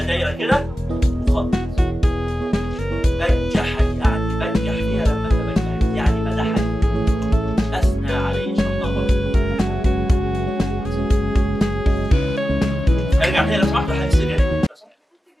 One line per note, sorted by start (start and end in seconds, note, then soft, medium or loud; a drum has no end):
0.00 0.31 E1 loud
0.00 0.48 E3 medium
0.00 0.26 B3 medium
0.00 0.26 E4 medium
0.00 0.27 G#4 medium
0.00 0.27 C#5 medium
0.00 closed hi-hat medium
0.27 closed hi-hat medium
0.39 0.75 B3 medium
0.39 0.75 E4 medium
0.39 0.75 G#4 medium
0.39 0.75 A#4 loud
0.51 0.70 E1 loud
0.51 snare loud
0.51 closed hi-hat medium
0.77 0.95 E1 medium
0.77 closed hi-hat medium
0.89 1.16 B3 medium
0.89 1.17 E4 medium
0.89 1.17 G#4 medium
0.89 1.17 D#5 loud
1.02 1.20 E1 loud
1.02 kick medium
1.02 closed hi-hat loud
1.27 1.46 E1 medium
1.27 1.63 B3 medium
1.27 1.63 E4 medium
1.27 1.63 G#4 medium
1.27 1.64 C#5 loud
1.27 kick medium
1.27 closed hi-hat medium
1.53 1.71 E1 loud
1.53 1.64 F#4 medium
1.53 snare loud
1.53 closed hi-hat medium
1.77 1.96 E1 medium
1.77 2.49 E3 medium
1.77 1.95 B3 medium
1.77 1.96 E4 medium
1.77 1.89 F#4 medium
1.77 1.96 G#4 medium
1.77 1.96 C#5 medium
1.77 kick medium
1.77 closed hi-hat medium
2.02 2.39 E1 loud
2.02 2.30 B3 medium
2.02 2.30 E4 medium
2.02 2.30 G#4 medium
2.02 2.50 G#4 loud
2.02 2.30 B4 medium
2.02 kick loud
2.02 closed hi-hat loud
2.28 closed hi-hat medium
2.40 2.77 B3 medium
2.40 2.77 E4 medium
2.40 2.77 G#4 medium
2.40 2.77 C#5 medium
2.53 2.71 E1 loud
2.53 2.81 G#4 medium
2.53 snare loud
2.53 closed hi-hat medium
2.79 2.97 F#1 medium
2.79 3.05 A#4 loud
2.79 closed hi-hat medium
2.90 3.18 B3 medium
2.90 3.18 E4 medium
2.90 3.18 G#4 medium
2.90 3.18 C#5 medium
3.04 3.22 E1 medium
3.04 3.56 B4 loud
3.04 kick medium
3.04 closed hi-hat loud
3.28 3.47 E1 loud
3.28 3.65 B3 medium
3.28 3.65 E4 medium
3.28 3.65 G#4 medium
3.28 3.65 D#5 medium
3.28 kick medium
3.28 closed hi-hat medium
3.54 3.72 E1 medium
3.54 3.80 G#4 loud
3.54 snare loud
3.54 closed hi-hat medium
3.79 3.98 E1 medium
3.79 3.97 B3 medium
3.79 3.97 E4 medium
3.79 3.98 G#4 medium
3.79 3.91 G#4 medium
3.79 3.98 C#5 medium
3.79 kick medium
3.79 open hi-hat medium
4.04 4.41 A1 loud
4.04 4.76 A2 medium
4.04 7.79 E3 medium
4.04 4.31 A3 medium
4.04 7.79 A3 medium
4.04 12.07 C#4 medium
4.04 4.31 E4 medium
4.04 4.32 G#4 medium
4.04 4.57 A4 loud
4.04 4.32 C#5 medium
4.04 kick loud
4.04 closed hi-hat medium
4.30 closed hi-hat medium
4.42 4.78 A3 medium
4.42 4.78 E4 medium
4.42 4.79 G#4 medium
4.42 4.79 C#5 medium
4.55 4.73 A1 medium
4.55 5.08 B4 loud
4.55 snare loud
4.55 closed hi-hat medium
4.55 tambourine medium
4.80 4.98 G#1 medium
4.80 closed hi-hat medium
4.92 5.20 A3 medium
4.92 5.20 E4 medium
4.92 5.20 G#4 medium
4.92 5.20 C#5 medium
5.05 5.24 A1 loud
5.05 5.33 A4 loud
5.05 kick medium
5.05 closed hi-hat loud
5.30 5.49 A1 loud
5.30 5.66 A3 medium
5.30 5.67 E4 medium
5.30 5.67 G#4 medium
5.30 5.58 G#4 medium
5.30 5.67 B4 medium
5.30 kick medium
5.30 closed hi-hat medium
5.56 5.74 A1 medium
5.56 5.81 F#4 medium
5.56 snare loud
5.56 closed hi-hat medium
5.56 tambourine medium
5.81 5.99 A1 loud
5.81 5.99 A3 medium
5.81 5.99 E4 medium
5.81 6.09 F#4 medium
5.81 5.99 G#4 medium
5.81 5.99 B4 medium
5.81 kick medium
5.81 closed hi-hat medium
6.05 6.43 A1 loud
6.05 6.78 A2 medium
6.05 6.33 A3 medium
6.05 6.33 E4 medium
6.05 6.33 G#4 medium
6.05 6.57 A4 loud
6.05 6.34 E5 medium
6.05 kick loud
6.05 closed hi-hat medium
6.31 closed hi-hat medium
6.43 6.80 A3 medium
6.43 6.80 E4 medium
6.43 6.80 G#4 medium
6.43 6.80 B4 medium
6.56 6.75 A1 medium
6.56 6.81 G#4 medium
6.56 snare loud
6.56 closed hi-hat medium
6.56 tambourine medium
6.82 7.00 G#1 medium
6.82 7.35 G#4 medium
6.82 kick medium
6.82 closed hi-hat medium
6.94 7.21 A3 medium
6.94 7.21 E4 medium
6.94 7.22 G#4 medium
6.94 7.22 C#5 medium
7.07 7.26 A1 loud
7.07 kick medium
7.07 closed hi-hat loud
7.31 7.50 A1 loud
7.31 7.68 A3 medium
7.31 7.68 E4 medium
7.31 7.68 G#4 medium
7.31 7.58 A4 medium
7.31 7.68 E5 medium
7.31 kick medium
7.31 closed hi-hat medium
7.58 7.76 A1 medium
7.58 7.82 G#4 medium
7.58 snare loud
7.58 closed hi-hat medium
7.58 tambourine medium
7.82 8.37 F#1 loud
7.82 12.07 F#3 medium
7.82 8.33 G#3 medium
7.82 8.33 C#4 medium
7.82 8.33 F#4 medium
7.82 12.07 G#4 medium
7.82 8.33 C#5 medium
7.82 kick loud
7.82 closed hi-hat medium
8.08 8.32 B4 loud
8.08 closed hi-hat medium
8.33 8.45 B4 loud
8.33 closed hi-hat medium
8.45 8.81 G#3 medium
8.45 8.82 C#4 medium
8.45 8.82 F#4 medium
8.45 8.52 B4 medium
8.52 8.85 C#5 medium
8.58 8.76 F#1 medium
8.58 8.86 C#5 loud
8.58 snare loud
8.58 closed hi-hat medium
8.58 tambourine medium
8.84 9.02 F#1 loud
8.84 9.36 B4 loud
8.84 closed hi-hat medium
8.96 9.23 G#3 medium
8.96 9.23 C#4 medium
8.96 9.23 F#4 medium
8.96 9.24 C#5 medium
9.09 9.27 F#1 loud
9.09 kick medium
9.09 closed hi-hat loud
9.34 9.52 F#1 medium
9.34 9.70 G#3 medium
9.34 9.70 C#4 medium
9.34 9.70 F#4 medium
9.34 9.61 A#4 loud
9.34 9.70 E5 medium
9.34 kick medium
9.34 closed hi-hat medium
9.59 9.77 F#1 loud
9.59 9.85 F#4 medium
9.59 snare loud
9.59 closed hi-hat medium
9.59 tambourine medium
9.84 10.03 F#1 medium
9.84 10.02 G#3 medium
9.84 10.02 C#4 medium
9.84 10.03 F#4 medium
9.84 10.08 F#4 medium
9.84 10.03 B4 medium
9.84 kick medium
9.84 closed hi-hat medium
10.09 10.46 F#1 loud
10.09 10.36 G#3 medium
10.09 10.37 C#4 medium
10.09 10.37 F#4 medium
10.09 10.87 F#4 medium
10.09 10.37 C#5 medium
10.09 kick loud
10.09 closed hi-hat loud
10.35 closed hi-hat medium
10.47 10.83 G#3 medium
10.47 10.83 C#4 medium
10.47 10.83 F#4 medium
10.47 10.84 C#5 medium
10.60 10.78 F#1 medium
10.60 snare loud
10.60 closed hi-hat medium
10.60 tambourine medium
10.85 11.03 E1 medium
10.85 11.61 G#4 medium
10.85 closed hi-hat medium
10.97 11.25 G#3 medium
10.97 11.25 C#4 medium
10.97 11.25 F#4 medium
10.97 11.25 C#5 medium
11.10 11.29 F#1 loud
11.10 kick medium
11.10 closed hi-hat loud
11.35 11.54 F#1 loud
11.35 11.71 G#3 medium
11.35 11.72 C#4 medium
11.35 11.72 F#4 medium
11.35 11.72 C#5 medium
11.35 kick medium
11.35 closed hi-hat medium
11.61 11.79 F#1 medium
11.61 12.14 G#4 loud
11.61 snare loud
11.61 closed hi-hat medium
11.61 tambourine medium
11.85 12.04 F#1 loud
11.85 12.04 G#3 medium
11.85 12.04 C#4 medium
11.85 12.04 F#4 medium
11.85 12.04 D#5 loud
11.85 kick medium
11.85 open hi-hat medium
12.11 12.29 C#2 loud
12.11 12.60 C#3 medium
12.11 12.83 C#3 medium
12.11 14.11 E3 medium
12.11 12.38 G#3 medium
12.11 12.61 G#3 medium
12.11 12.38 C#4 medium
12.11 14.11 C#4 medium
12.11 12.62 C#4 medium
12.11 12.38 D#4 medium
12.11 12.38 E4 medium
12.11 12.37 B4 loud
12.11 12.38 C#5 medium
12.11 14.11 D#5 medium
12.11 kick loud
12.11 crash loud
12.37 12.89 C#5 loud
12.37 closed hi-hat medium
12.48 12.58 C#2 medium
12.48 13.12 G#3 medium
12.48 13.12 C#4 medium
12.48 13.12 D#4 medium
12.48 13.12 E4 medium
12.48 13.12 C#5 medium
12.61 12.80 C#2 loud
12.61 13.10 C#3 medium
12.61 13.12 G#3 medium
12.61 13.13 C#4 medium
12.61 snare loud
12.61 closed hi-hat medium
12.61 tambourine medium
12.87 13.05 B1 loud
12.87 12.98 G#3 medium
12.87 12.98 E4 medium
12.87 12.98 G#4 medium
12.87 13.14 B4 loud
12.87 kick loud
12.87 closed hi-hat medium
13.11 13.30 C#2 loud
13.11 14.12 C#3 medium
13.11 14.13 G#3 medium
13.11 13.64 C#5 loud
13.11 kick medium
13.11 closed hi-hat loud
13.16 14.14 C#4 medium
13.37 13.56 D#2 medium
13.37 13.91 G#3 medium
13.37 13.91 C#4 medium
13.37 13.92 D#4 medium
13.37 13.92 E4 medium
13.37 13.92 C#5 medium
13.37 closed hi-hat medium
13.62 13.81 C#2 medium
13.62 13.84 G#3 medium
13.62 13.84 E4 medium
13.62 13.84 G#4 loud
13.62 13.88 G#4 medium
13.62 snare loud
13.62 closed hi-hat medium
13.62 tambourine medium
13.88 14.06 C#2 loud
13.88 14.11 A#4 medium
13.88 open hi-hat medium
14.13 14.31 D#2 loud
14.13 14.62 B2 medium
14.13 14.67 D#3 medium
14.13 14.63 F#3 medium
14.13 14.67 B3 medium
14.13 14.64 B3 medium
14.13 14.40 D#4 medium
14.13 14.67 F#4 medium
14.13 14.40 F#4 medium
14.13 14.37 B4 loud
14.13 14.40 B4 medium
14.13 kick loud
14.13 closed hi-hat loud
14.38 14.67 C#5 loud
14.38 kick loud
14.38 closed hi-hat medium
14.51 14.60 D#2 loud
14.51 14.67 D#4 medium
14.51 14.67 F#4 medium
14.51 14.67 C#5 medium
14.63 14.67 D#2 medium
14.63 14.67 B2 medium
14.63 snare loud
14.63 closed hi-hat medium
14.63 tambourine medium